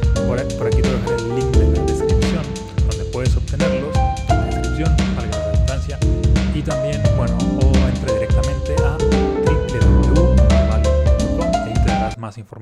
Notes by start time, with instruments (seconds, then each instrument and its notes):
Already playing: upright bass G1, upright piano A#4
0.03 kick, closed hi-hat
0.15 upright bass A1, upright piano G3 A#3 C#4 C#5, closed hi-hat
0.38 closed hi-hat
0.50 closed hi-hat
0.61 upright piano A4
0.72 upright bass A#1, kick, closed hi-hat
0.84 snare, closed hi-hat
1.07 upright piano A#4, closed hi-hat
1.18 closed hi-hat
1.30 upright piano G4
1.41 upright bass C#2, closed hi-hat
1.53 upright bass D2, upright piano F3 C4 E4 A4, kick, closed hi-hat
1.75 upright piano G4, closed hi-hat
1.88 closed hi-hat
2.00 upright piano A4
2.09 upright bass G2, kick, closed hi-hat
2.22 snare, closed hi-hat
2.44 closed hi-hat
2.56 closed hi-hat
2.78 kick, closed hi-hat
2.91 closed hi-hat
3.13 closed hi-hat
3.25 kick, closed hi-hat
3.47 upright bass F2, closed hi-hat
3.60 upright piano C5, snare, closed hi-hat
3.95 upright piano G5, kick, closed hi-hat
4.17 closed hi-hat
4.29 upright bass B1, upright piano F3 A3 D#4 F5, kick, closed hi-hat
4.51 closed hi-hat
4.64 closed hi-hat
4.85 upright bass D#2, kick, closed hi-hat
4.98 snare, closed hi-hat
5.20 closed hi-hat
5.32 upright piano D#5, closed hi-hat
5.54 kick, closed hi-hat
5.68 closed hi-hat
5.90 closed hi-hat
6.01 upright piano F3 A3 D#4, kick, closed hi-hat
6.24 upright bass C#2, kick, closed hi-hat
6.36 snare, closed hi-hat
6.70 upright piano D#5, closed hi-hat
6.92 upright bass G#1, closed hi-hat
7.04 upright bass A#1, upright piano D5, kick, closed hi-hat
7.27 closed hi-hat
7.38 upright piano G3 C4 D4, closed hi-hat
7.61 upright bass D2, kick, closed hi-hat
7.74 snare, closed hi-hat
7.95 closed hi-hat
8.08 upright piano C5, closed hi-hat
8.30 kick, closed hi-hat
8.43 closed hi-hat
8.66 closed hi-hat
8.77 upright piano A#4, kick, closed hi-hat
8.99 upright bass C2, upright piano A4, closed hi-hat
9.12 upright piano G3 C4 D4 G4, snare, closed hi-hat
9.35 upright piano A4
9.46 upright piano B4, kick, closed hi-hat
9.69 upright bass A1, closed hi-hat
9.81 upright bass B1, upright piano F3 A3 D4, kick, closed hi-hat
10.03 closed hi-hat
10.16 upright piano C5, closed hi-hat
10.37 upright bass D2, upright piano D5, kick, closed hi-hat
10.50 upright piano E5, snare, closed hi-hat
10.71 closed hi-hat
10.84 upright piano C5, closed hi-hat
11.06 upright piano D5, kick, closed hi-hat
11.18 upright bass A#1, upright piano G#3 C4 D4, closed hi-hat
11.41 upright piano E5, closed hi-hat
11.53 upright piano F5, closed hi-hat
11.75 upright bass A#1, kick, closed hi-hat
11.88 upright piano G5, snare, closed hi-hat
12.11 closed hi-hat